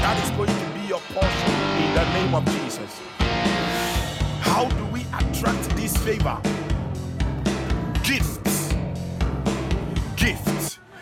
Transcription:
Already playing: overdriven electric guitar F2 C3
0.00 picked electric bass F1, overdriven electric guitar F3
0.22 picked electric bass F1, overdriven electric guitar F2 C3
0.47 snare, crash
0.97 crash
1.22 picked electric bass A#1, overdriven electric guitar A#2 F3 A#3, kick
1.47 picked electric bass G1, overdriven electric guitar G2 D3 G3, snare, crash
1.96 picked electric bass F1, overdriven electric guitar F2 C3 F3, kick, crash
2.21 picked electric bass F1, overdriven electric guitar F2 C3
2.46 snare, crash
2.59 snare
2.96 crash
3.20 picked electric bass A#1, overdriven electric guitar A#2 F3 A#3, kick
3.45 picked electric bass A#1, overdriven electric guitar A#2 F3 A#3, snare, crash
3.94 kick, crash
4.20 picked electric bass G1, kick
4.45 picked electric bass G1, snare, open hi-hat
4.70 picked electric bass F1, kick
4.96 open hi-hat
5.20 picked electric bass C2, kick
5.45 snare, open hi-hat
5.70 picked electric bass A#1, kick
5.95 kick, open hi-hat
6.20 picked electric bass G1, kick
6.44 picked electric bass G1, snare, open hi-hat
6.70 picked electric bass F1, kick
6.95 open hi-hat
7.20 picked electric bass C2, kick
7.45 snare, open hi-hat
7.70 picked electric bass A#1, kick
7.95 kick, open hi-hat
8.20 picked electric bass G1, kick
8.45 picked electric bass G1, snare, open hi-hat
8.70 picked electric bass F1, kick
8.95 open hi-hat
9.21 picked electric bass C2, kick
9.46 snare, open hi-hat
9.71 picked electric bass A#1, kick
9.96 kick, open hi-hat
10.21 picked electric bass G1, kick
10.46 picked electric bass G1, snare, open hi-hat

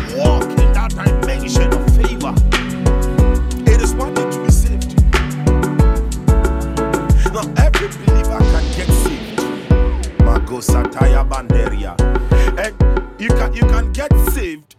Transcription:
Already playing: ambient pad D3 F#3 B3
0.09 shaker
0.25 808-style bass B1, grand piano B3 D4 F#4 B4, closed hi-hat, shaker
0.41 cross-stick, shaker
0.57 808-style bass F#1, ambient pad C#3, grand piano B3 C#4 F#4 B4, kick, shaker
0.74 shaker
0.90 closed hi-hat, shaker
1.06 808-style bass G1, grand piano B3 C#4 F#4 B4, kick, shaker
1.23 cross-stick, shaker
1.39 shaker
1.55 808-style bass F#1, grand piano B3 C#4 F#4 B4, closed hi-hat, shaker
1.72 cross-stick, high timbale, shaker
1.88 kick, shaker
2.04 cross-stick, shaker
2.21 closed hi-hat, high timbale, shaker
2.37 kick, shaker
2.53 cross-stick, clap, shaker
2.70 shaker
2.86 808-style bass F#1, grand piano B3 C#4 F#4 B4, closed hi-hat, shaker
3.02 shaker
3.18 808-style bass B1, ambient pad D3, grand piano B3 D4 F#4 B4, kick, shaker
3.35 shaker
3.51 closed hi-hat, shaker
3.67 808-style bass A1, grand piano B3 D4 F#4 B4, kick, shaker
3.83 cross-stick, shaker
4.00 shaker
4.16 grand piano B3 D4 F#4 B4, cross-stick, closed hi-hat, shaker
4.33 shaker
4.49 808-style bass B1, kick, shaker
4.65 shaker
4.82 closed hi-hat, shaker
4.98 808-style bass B1, kick, shaker
5.14 cross-stick, clap, shaker
5.31 shaker
5.47 808-style bass B1, grand piano B3 D4 F#4 B4, closed hi-hat, shaker
5.63 cross-stick, shaker
5.79 808-style bass A1, ambient pad C#3 E3 A3, grand piano A3 C#4 E4 A4, kick, shaker
5.96 shaker
6.12 closed hi-hat, shaker
6.28 808-style bass B1, grand piano A3 C#4 E4 A4, kick, shaker
6.44 cross-stick, shaker
6.61 shaker
6.77 808-style bass A1, grand piano A3 C#4 E4 A4, closed hi-hat, shaker
6.94 cross-stick, high timbale, shaker
7.10 kick, shaker
7.26 cross-stick, shaker
7.42 closed hi-hat, high timbale, shaker
7.58 kick, shaker
7.75 cross-stick, clap, shaker
7.91 shaker
8.07 808-style bass A1, grand piano A3 C#4 E4 A4, kick, closed hi-hat, shaker
8.24 shaker
8.40 808-style bass B1, grand piano B3 D4 F#4 B4, kick, downlifter
8.73 closed hi-hat
8.89 808-style bass A1, grand piano B3 D4 F#4 B4, kick
9.06 cross-stick
9.38 grand piano B3 D4 F#4 B4, cross-stick, closed hi-hat
9.70 808-style bass B1, grand piano B3 D4 F#4 B4, kick
10.03 closed hi-hat
10.19 808-style bass B1, grand piano B3 D4 F#4 B4, kick
10.36 cross-stick
10.68 808-style bass B1, grand piano B3 D4 F#4 B4, closed hi-hat
10.85 cross-stick
11.01 808-style bass F#1, grand piano B3 C#4 F#4 B4, kick
11.34 closed hi-hat
11.50 808-style bass G1, grand piano B3 C#4 F#4 B4, kick
11.66 cross-stick
11.99 808-style bass F#1, grand piano B3 C#4 F#4 B4, closed hi-hat
12.15 cross-stick
12.31 grand piano B3 C#4 F#4 B4, kick
12.48 cross-stick
12.64 closed hi-hat
12.80 grand piano B3 C#4 F#4 B4, kick
12.97 cross-stick
13.29 808-style bass F#1, grand piano B3 C#4 F#4 B4, closed hi-hat
13.62 808-style bass B1, grand piano B3 D4 F#4 B4, kick
13.95 closed hi-hat
14.11 808-style bass A1, grand piano B3 D4 F#4 B4, kick
14.27 cross-stick

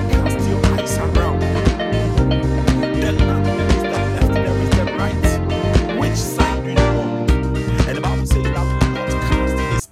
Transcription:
Already playing: string section D3 A#3 F4, tine electric piano G3 D4 F4 A#4
0.02 muted clean electric guitar stroke
0.11 fingered electric bass G1, string section C3 G3 D#4, tine electric piano C4 D#4 A#4, muted clean electric guitar stroke, kick, closed hi-hat
0.26 clean electric guitar G4 A#4 D#5
0.38 fingered electric bass G1, muted clean electric guitar stroke, open hi-hat
0.52 muted clean electric guitar stroke
0.63 fingered electric bass G2, muted clean electric guitar stroke, kick, snare, clap, closed hi-hat
0.78 clean electric guitar G4 A#4 D#5
0.90 fingered electric bass G1, clean electric guitar G4 A#4 D#5, open hi-hat
1.03 fingered electric bass E1, muted clean electric guitar stroke
1.13 fingered electric bass F1, string section D#3 G3 A3 F4, tine electric piano F3 D#4 G4 A4, clean electric guitar G4 A4 D#5, kick, closed hi-hat
1.30 muted clean electric guitar stroke
1.41 clean electric guitar G4 A4 D#5, open hi-hat
1.55 fingered electric bass G1, clean electric guitar G4 A4 D#5, snare
1.66 kick, snare, clap, closed hi-hat
1.80 clean electric guitar G4 A4 D#5
1.92 fingered electric bass A1, clean electric guitar G4 A4 D#5, open hi-hat
2.07 muted clean electric guitar stroke
2.15 fingered electric bass C2, tine electric piano C3 C4 D#4 A#4, string section C3 A#3 D#4, muted clean electric guitar stroke, kick, closed hi-hat
2.31 clean electric guitar G4 A#4 D#5
2.43 fingered electric bass C2, muted clean electric guitar stroke, open hi-hat
2.58 muted clean electric guitar stroke
2.68 fingered electric bass C3, muted clean electric guitar stroke, kick, snare, clap, closed hi-hat
2.83 clean electric guitar G4 A#4 D#5
2.94 fingered electric bass C2, clean electric guitar G4 A#4 D#5, open hi-hat
3.07 fingered electric bass F#1, muted clean electric guitar stroke
3.18 fingered electric bass G1, string section D3 F4, tine electric piano G3 D4 F4 A#4, clean electric guitar F4 A#4 D5, kick, closed hi-hat
3.33 muted clean electric guitar stroke
3.44 clean electric guitar F4 A#4 D5, open hi-hat
3.59 fingered electric bass F1, clean electric guitar F4 A#4 D5
3.70 muted clean electric guitar stroke, kick, snare, clap, closed hi-hat
3.84 clean electric guitar F4 A#4 D5
3.94 fingered electric bass G1, clean electric guitar F4 A#4, clap, open hi-hat
3.98 clean electric guitar D5
4.10 muted clean electric guitar stroke
4.21 fingered electric bass G1, string section C3 D#4, tine electric piano C4 D#4 A4, muted clean electric guitar stroke, kick, closed hi-hat
4.30 tine electric piano A#4
4.36 clean electric guitar G4 A#4 D#5
4.47 fingered electric bass G1, muted clean electric guitar stroke, open hi-hat
4.62 muted clean electric guitar stroke
4.72 fingered electric bass G2, muted clean electric guitar stroke, kick, snare, clap, closed hi-hat
4.87 clean electric guitar G4 A#4 D#5
4.98 fingered electric bass G1, clean electric guitar G4 A#4 D#5, open hi-hat
5.12 fingered electric bass E1, muted clean electric guitar stroke
5.23 fingered electric bass F1, string section D#3 A3 F4, tine electric piano F3 D#4 G4 A4, clean electric guitar G4 A4 D#5, kick, closed hi-hat
5.37 muted clean electric guitar stroke
5.50 clean electric guitar G4 A4 D#5, open hi-hat
5.63 fingered electric bass G1, clean electric guitar G4 A4 D#5
5.74 kick, snare, clap, closed hi-hat
5.89 clean electric guitar G4 A4 D#5
6.01 fingered electric bass A1, clean electric guitar G4 A4 D#5, open hi-hat
6.15 muted clean electric guitar stroke
6.26 string section C3 A#3 D#4
6.39 fingered electric bass C2, tine electric piano C3 C4 D#4 A#4, horn section G3 D#4 A#4, clean electric guitar G4 A#4 D#5, kick, snare, crash
6.76 fingered electric bass A#1, tine electric piano A#2 G3 D4, string section D3 F4, horn section A#3 G4 D5, clean electric guitar D4 G4 A#4, kick, snare, crash
6.85 tine electric piano A#4
7.27 fingered electric bass C2, tine electric piano C3 G3 D#4 A#4, clean electric guitar D#4 G4 A#4, kick, closed hi-hat
7.43 muted clean electric guitar stroke, closed hi-hat
7.54 clean electric guitar D#4 G4 A#4, open hi-hat
7.67 fingered electric bass A#1, clean electric guitar D#4 G4 A#4, closed hi-hat
7.79 kick, snare, clap
7.94 clean electric guitar D#4 G4 A#4, closed hi-hat
8.05 fingered electric bass C2, clean electric guitar D#4 G4 A#4, clap, open hi-hat
8.19 muted clean electric guitar stroke, closed hi-hat
8.31 fingered electric bass C2, horn section G3 D#4 C5, muted clean electric guitar stroke, kick, closed hi-hat
8.44 clean electric guitar D#4 G4 A#4, closed hi-hat
8.56 fingered electric bass C2, muted clean electric guitar stroke, open hi-hat
8.70 muted clean electric guitar stroke, closed hi-hat
8.81 fingered electric bass C3, muted clean electric guitar stroke, kick, snare, clap
8.95 clean electric guitar D#4 G4 A#4, closed hi-hat
9.07 fingered electric bass C2, clean electric guitar D#4 G4 A#4, open hi-hat
9.21 fingered electric bass B1, muted clean electric guitar stroke, closed hi-hat
9.31 fingered electric bass C2, tine electric piano C3 G3 D#4 A#4, clean electric guitar D#4 G4 A#4, kick, closed hi-hat
9.46 muted clean electric guitar stroke, closed hi-hat
9.58 clean electric guitar D#4 G4 A#4, open hi-hat
9.71 fingered electric bass A#1, clean electric guitar D#4 G4 A#4, closed hi-hat

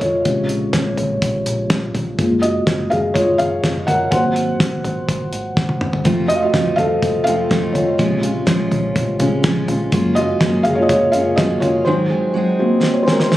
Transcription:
Already playing: felt piano F3 A3 C4 F#4 A4 D#5 F5
0.00 fingered electric bass F1, felt piano F4 C#5, closed hi-hat, floor tom
0.25 fingered electric bass A#1, felt piano C3 C#3 G#3, kick, closed hi-hat
0.49 closed hi-hat
0.73 fingered electric bass A#1, kick, snare, closed hi-hat
0.97 fingered electric bass A#1, closed hi-hat, floor tom
1.22 fingered electric bass A#1, kick, closed hi-hat
1.46 fingered electric bass A#1, closed hi-hat
1.70 fingered electric bass A#1, kick, snare, closed hi-hat
1.94 fingered electric bass A#1, closed hi-hat, floor tom
2.18 fingered electric bass F#1, felt piano G#3 A#3 F4, kick, closed hi-hat
2.42 felt piano F#4 D#5, closed hi-hat
2.67 fingered electric bass F#1, kick, snare, closed hi-hat
2.90 fingered electric bass F#1, felt piano G#4 F5, closed hi-hat, floor tom
3.14 fingered electric bass F#1, felt piano F4 C#5, kick, closed hi-hat
3.38 fingered electric bass F#1, felt piano G#4 F5, closed hi-hat, floor tom
3.63 fingered electric bass F#1, kick, snare, closed hi-hat
3.87 fingered electric bass F#1, felt piano A#4 F#5, closed hi-hat, floor tom
4.11 fingered electric bass G#1, felt piano F#3 A#3 C4 C5 F#5, kick, closed hi-hat
4.36 closed hi-hat
4.60 fingered electric bass G#1, kick, snare, closed hi-hat
4.84 fingered electric bass G#1, closed hi-hat, floor tom
5.08 fingered electric bass G#1, kick, closed hi-hat
5.32 fingered electric bass G#1, closed hi-hat
5.57 fingered electric bass G#1, kick, snare
5.69 high tom
5.81 fingered electric bass G#1, mid tom
5.93 floor tom
6.04 fingered electric bass F1, steel-string acoustic guitar F2 C3 F3 A3 C4 F4, felt piano A3 C4 F4, kick, closed hi-hat
6.28 steel-string acoustic guitar F3 A3 C4 F4, felt piano F#4 D#5, closed hi-hat
6.36 felt piano F5
6.43 felt piano F#4 D#5
6.53 fingered electric bass F1, steel-string acoustic guitar F3 A3 C4 F4, kick, snare, closed hi-hat
6.76 fingered electric bass F1, felt piano A4 F5, closed hi-hat, floor tom
7.02 fingered electric bass F1, kick, closed hi-hat
7.24 fingered electric bass F1, steel-string acoustic guitar C4 F4, felt piano A4 F5, closed hi-hat
7.28 steel-string acoustic guitar F3 A3
7.49 fingered electric bass F1, steel-string acoustic guitar F3 A3 C4 F4, kick, snare, closed hi-hat
7.72 fingered electric bass F1, steel-string acoustic guitar C4 F4, felt piano F4 C#5, closed hi-hat, floor tom
7.77 steel-string acoustic guitar F3 A3
7.98 fingered electric bass A#1, steel-string acoustic guitar A#2 F3 G#3 C#4 F4, felt piano C3 C#3 G#3, kick, closed hi-hat
8.22 steel-string acoustic guitar G#3 C#4 F4, closed hi-hat
8.46 fingered electric bass A#1, steel-string acoustic guitar F3 G#3 C#4 F4, kick, snare, closed hi-hat
8.71 fingered electric bass A#1, closed hi-hat, floor tom
8.96 fingered electric bass A#1, kick, closed hi-hat
9.19 fingered electric bass A#1, felt piano C#3 G#3 C4, steel-string acoustic guitar G#3 C#4 F4, closed hi-hat, floor tom
9.43 fingered electric bass A#1, steel-string acoustic guitar F3 G#3 C#4 F4, kick, snare, closed hi-hat
9.68 fingered electric bass A#1, steel-string acoustic guitar G#3 C#4 F4, closed hi-hat, floor tom
9.92 fingered electric bass F#1, felt piano F3 G#3 A#3, steel-string acoustic guitar F#3 A#3 C#4 F4, kick, closed hi-hat
10.15 steel-string acoustic guitar C#4 F4, felt piano F#4 D#5, closed hi-hat
10.19 steel-string acoustic guitar A#3
10.40 fingered electric bass F#1, steel-string acoustic guitar F#3 A#3 C#4 F4, kick, snare, closed hi-hat
10.63 fingered electric bass F#1, felt piano G#4 F5, closed hi-hat, floor tom
10.75 felt piano F4 C#5
10.82 felt piano D#5
10.89 fingered electric bass F#1, felt piano F4 C#5, kick, closed hi-hat
11.12 fingered electric bass F#1, steel-string acoustic guitar C#4 F4, felt piano G#4 F5, closed hi-hat
11.16 steel-string acoustic guitar A#3
11.36 fingered electric bass F#1, steel-string acoustic guitar F#3 A#3 C#4, felt piano F#4 D#5, kick, snare, closed hi-hat
11.40 steel-string acoustic guitar F4
11.60 fingered electric bass F#1, steel-string acoustic guitar C#4 F4, felt piano F4 C#5, closed hi-hat, floor tom
11.64 steel-string acoustic guitar A#3
11.85 steel-string acoustic guitar G#2 D#3 F#3 G#3 C4 G#4, felt piano D#4 C5
12.10 steel-string acoustic guitar F#3 G#3 C4 G#4
12.34 steel-string acoustic guitar F#3 G#3 C4 G#4
12.59 felt piano F#3 A#3 C4
12.83 snare
12.93 felt piano C#5
13.03 steel-string acoustic guitar G#4, felt piano C5
13.08 steel-string acoustic guitar F#3 G#3 C4, felt piano A#4, snare
13.20 felt piano C5, snare
13.31 steel-string acoustic guitar F#3 G#3 C4, snare

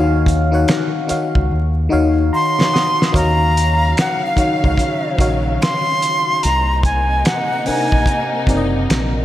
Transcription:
Already playing: fingered electric bass D#2, fm electric piano D#3 D#4 F#4 C#5 F5 G#5
0.26 kick, closed hi-hat
0.51 fm electric piano D#3 D#4 F#4 C#5 F#5
0.68 finger snap, snare, closed hi-hat
1.07 fm electric piano D#3 D#4 F#4 C#5 F5, muted fingered electric bass stroke, closed hi-hat
1.35 fingered electric bass C#2, kick
1.52 fingered electric bass D#2
1.89 fingered electric bass D#2, fm electric piano D#3 D#4 F#4 C#5 F5
2.33 fm electric piano A#5 C6, flute C6
2.59 fm electric piano C#6, snare
2.73 fm electric piano F#5 D#6, snare
2.99 fm electric piano C#6, snare
3.12 fingered electric bass D#2, string section C#3 F#3 F5, fm electric piano D#3 D#4 F#4 C#5 F5, kick, closed hi-hat
3.17 flute A#5
3.57 closed hi-hat
3.97 flute F#5, finger snap, snare, closed hi-hat
4.26 flute F5
4.36 fm electric piano D#3 D#4 F#4 C#5 F5, muted fingered electric bass stroke, kick, closed hi-hat
4.40 flute F5
4.62 fingered electric bass C#2, fm electric piano D#3 D#4 F#4 C#5 F5, kick
4.78 kick, closed hi-hat
5.18 fingered electric bass A#1, fm electric piano D#3 D#4 F#4 C#5 F5, kick, closed hi-hat
5.62 flute C6, finger snap, snare, closed hi-hat
6.02 closed hi-hat
6.42 fingered electric bass C2, string section C3 A#3 D#4, flute A#5, closed hi-hat
6.83 flute G#5, kick, closed hi-hat
7.25 flute F#5, finger snap, snare, closed hi-hat
7.65 fm electric piano C3 C4 D4 A#4 F#5, flute G#5, muted fingered electric bass stroke, open hi-hat
7.73 fm electric piano D#4
7.92 fingered electric bass A#1, kick
8.06 kick, closed hi-hat
8.47 fingered electric bass F#1, fm electric piano C3 C4 D#4 A#4 D5, kick, closed hi-hat
8.57 fm electric piano D#5
8.90 fingered electric bass A#1, finger snap, snare, closed hi-hat

